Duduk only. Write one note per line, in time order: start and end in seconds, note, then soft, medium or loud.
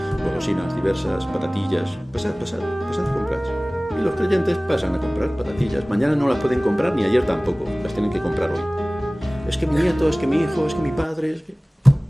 0.00 0.17 G4 medium
0.18 0.41 G4 medium
0.40 0.61 D#4 medium
0.63 1.08 D#4 medium
1.07 1.94 C4 medium
2.61 2.84 G4 medium
2.83 3.29 G#4 medium
3.27 3.70 A#4 medium
3.72 3.95 A#4 medium
3.94 4.15 G4 medium
4.16 4.77 G4 medium
4.82 5.43 D#4 medium
6.13 6.37 F4 medium
6.35 6.80 G4 medium
6.79 7.23 G#4 medium
7.25 7.44 G#4 medium
7.90 8.15 F4 medium
8.14 8.59 G4 medium
8.57 9.00 G#4 loud
9.02 9.11 G#4 medium
9.65 10.12 D#4 medium
10.10 10.33 F4 medium
10.32 10.56 G4 medium
10.54 11.05 F4 medium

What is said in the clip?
golosinas diversas, patatillas. Pasad, pasad, pasad a comprar. Y los creyentes pasan a comprar patatillas. Mañana no las pueden comprar ni ayer tampoco. Las tienen que comprar hoy. Es que mi nieto, es que mi hijo, es que mi padre, es que...